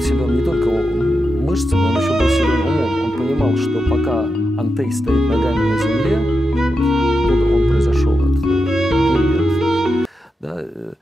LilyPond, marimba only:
\new Staff \with { instrumentName = "Marimba" } { \time 7/8 \key cis \dorian \tempo 4 = 126 cis'8 eis'8 eis'8 eis'8 eis'8 dis'8 cis'8 | cis'8 e'8 e'8 dis'8 e'8 e'8 b8 | cis'8 dis'8 dis'8 dis'8 dis'8 cis'8 b8 | cis'8 e'8 e'8 dis'8 e'8 e'8 b8 |
cis'8 eis'8 eis'8 eis'8 eis'8 dis'8 cis'8 | cis'8 e'8 e'8 dis'8 e'8 e'8 b8 | }